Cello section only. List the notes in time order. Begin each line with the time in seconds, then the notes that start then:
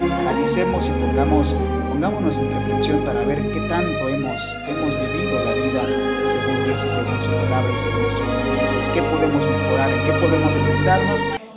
Already playing: F3
0.30 A#3
0.72 G#3
1.56 G3
2.00 G#3
5.91 G#4
7.06 A#4
8.23 G#4
9.38 A#4